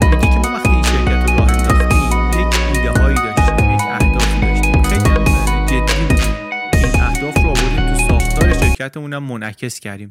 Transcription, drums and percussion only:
0.02 kick loud
0.02 closed hi-hat medium
0.12 cross-stick loud
0.23 kick medium
0.23 closed hi-hat medium
0.44 closed hi-hat medium
0.65 kick medium
0.65 closed hi-hat medium
0.86 clap loud
0.86 closed hi-hat medium
1.28 closed hi-hat medium
1.38 kick loud
1.49 closed hi-hat medium
1.54 closed hi-hat medium
1.59 closed hi-hat medium
1.64 closed hi-hat soft
1.70 kick loud
1.70 closed hi-hat medium
1.80 cross-stick loud
1.91 kick loud
1.91 open hi-hat medium
2.11 closed hi-hat medium
2.33 closed hi-hat medium
2.53 clap loud
2.53 closed hi-hat medium
2.75 closed hi-hat medium
2.95 kick medium
2.95 closed hi-hat medium
3.17 closed hi-hat medium
3.37 kick loud
3.37 closed hi-hat medium
3.48 cross-stick loud
3.58 kick medium
3.58 closed hi-hat medium
3.79 closed hi-hat medium
4.00 kick loud
4.00 closed hi-hat medium
4.21 clap loud
4.21 closed hi-hat medium
4.63 closed hi-hat medium
4.74 kick loud
4.84 closed hi-hat medium
4.90 closed hi-hat medium
4.95 closed hi-hat medium
5.00 closed hi-hat soft
5.05 kick loud
5.05 closed hi-hat medium
5.16 cross-stick loud
5.26 kick loud
5.26 open hi-hat medium
5.47 closed hi-hat medium
5.68 closed hi-hat medium
5.89 cross-stick medium
5.89 clap loud
5.89 closed hi-hat medium
6.10 kick medium
6.10 closed hi-hat medium
6.17 clap medium
6.17 closed hi-hat medium
6.24 closed hi-hat medium
6.73 kick loud
6.73 closed hi-hat medium
6.73 crash loud
6.84 cross-stick loud
6.94 kick loud
6.94 closed hi-hat medium
7.15 closed hi-hat medium
7.36 kick loud
7.36 closed hi-hat medium
7.57 clap loud
7.57 closed hi-hat medium
7.99 closed hi-hat medium
8.09 kick loud
8.20 closed hi-hat medium
8.25 closed hi-hat medium
8.30 closed hi-hat medium
8.36 closed hi-hat soft
8.41 kick loud
8.41 closed hi-hat medium
8.51 cross-stick loud
8.62 kick loud
8.62 open hi-hat medium

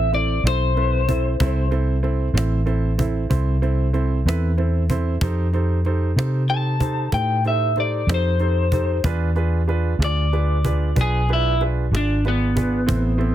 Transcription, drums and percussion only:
0.14 cajon slap soft
0.47 cajon slap medium
0.77 cajon slap soft
1.09 cajon bass medium
1.40 cajon bass loud
1.72 cajon slap soft
2.04 cajon slap soft
2.38 cajon slap medium
2.67 cajon slap soft
2.99 cajon bass medium
3.31 cajon bass medium
3.63 cajon slap soft
3.94 cajon slap soft
4.29 cajon slap medium
4.58 cajon slap soft
4.90 cajon bass medium
5.21 cajon bass loud
5.53 cajon slap soft
5.85 cajon slap soft
6.19 cajon slap medium
6.49 cajon slap soft
6.80 cajon bass medium
7.12 cajon bass medium
7.12 cajon slap soft
7.45 cajon slap soft
7.76 cajon slap soft
7.78 cajon slap soft
8.09 cajon slap medium
8.39 cajon slap soft
8.72 cajon bass medium
9.04 cajon bass medium
9.36 cajon slap soft
9.69 cajon slap soft
10.02 cajon slap medium
10.33 cajon slap soft
10.65 cajon bass medium
10.96 cajon bass medium
11.29 cajon slap soft
11.61 cajon slap soft
11.95 cajon slap medium
12.25 cajon slap soft
12.57 cajon bass medium
12.89 cajon bass loud
13.21 cajon slap soft

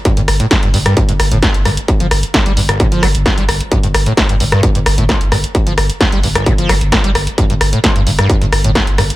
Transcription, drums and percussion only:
0.05 kick loud
0.05 closed hi-hat medium
0.17 closed hi-hat medium
0.28 cross-stick medium
0.28 open hi-hat loud
0.40 closed hi-hat medium
0.51 kick loud
0.51 snare loud
0.51 closed hi-hat medium
0.63 closed hi-hat medium
0.74 open hi-hat medium
0.86 cross-stick medium
0.86 closed hi-hat medium
0.97 kick loud
0.97 closed hi-hat medium
1.09 closed hi-hat medium
1.20 cross-stick medium
1.20 open hi-hat loud
1.32 closed hi-hat medium
1.43 kick loud
1.43 cross-stick medium
1.43 snare loud
1.43 closed hi-hat medium
1.54 closed hi-hat medium
1.65 cross-stick medium
1.65 open hi-hat medium
1.77 closed hi-hat medium
1.88 kick loud
1.88 closed hi-hat medium
2.00 closed hi-hat medium
2.11 cross-stick medium
2.11 open hi-hat loud
2.23 closed hi-hat medium
2.34 kick loud
2.34 snare loud
2.34 closed hi-hat medium
2.46 closed hi-hat medium
2.57 open hi-hat medium
2.69 cross-stick medium
2.69 closed hi-hat medium
2.80 kick loud
2.80 closed hi-hat medium
2.92 closed hi-hat medium
3.03 cross-stick medium
3.03 open hi-hat loud
3.15 closed hi-hat medium
3.26 kick loud
3.26 cross-stick medium
3.26 snare loud
3.26 closed hi-hat medium
3.38 closed hi-hat medium
3.49 cross-stick medium
3.49 open hi-hat loud
3.61 closed hi-hat medium
3.72 kick loud
3.72 closed hi-hat medium
3.83 closed hi-hat medium
3.94 cross-stick loud
3.94 open hi-hat loud
4.06 closed hi-hat medium
4.17 kick loud
4.17 snare loud
4.17 closed hi-hat medium
4.29 closed hi-hat medium
4.40 open hi-hat medium
4.52 cross-stick medium
4.52 closed hi-hat soft
4.63 kick loud
4.63 closed hi-hat medium
4.75 closed hi-hat soft
4.86 cross-stick loud
4.86 open hi-hat loud
4.98 closed hi-hat medium
5.09 kick loud
5.09 cross-stick medium
5.09 snare loud
5.09 closed hi-hat medium
5.21 closed hi-hat soft
5.32 cross-stick medium
5.32 open hi-hat medium
5.44 closed hi-hat medium
5.55 kick loud
5.55 closed hi-hat medium
5.67 closed hi-hat medium
5.78 cross-stick loud
5.78 open hi-hat loud
5.90 closed hi-hat soft
6.01 kick loud
6.01 snare loud
6.01 closed hi-hat medium
6.12 closed hi-hat soft
6.23 open hi-hat medium
6.35 cross-stick loud
6.35 closed hi-hat medium
6.46 kick loud
6.46 closed hi-hat medium
6.58 closed hi-hat soft
6.69 cross-stick loud
6.69 open hi-hat loud
6.81 closed hi-hat soft
6.92 kick loud
6.92 cross-stick medium
6.92 snare loud
6.92 closed hi-hat medium
7.04 closed hi-hat medium
7.15 cross-stick loud
7.15 open hi-hat medium
7.27 closed hi-hat medium
7.38 kick loud
7.38 closed hi-hat medium
7.50 closed hi-hat medium
7.61 cross-stick medium
7.61 open hi-hat loud
7.73 closed hi-hat soft
7.84 kick loud
7.84 snare loud
7.84 closed hi-hat medium
7.96 closed hi-hat medium
8.07 open hi-hat medium
8.19 cross-stick medium
8.19 closed hi-hat medium
8.30 kick loud
8.30 closed hi-hat medium
8.42 closed hi-hat medium
8.52 cross-stick medium
8.52 open hi-hat loud
8.64 closed hi-hat medium
8.75 kick loud
8.75 cross-stick medium
8.75 snare loud
8.75 closed hi-hat medium
8.87 closed hi-hat medium
8.98 cross-stick medium
8.98 open hi-hat medium
9.10 closed hi-hat medium

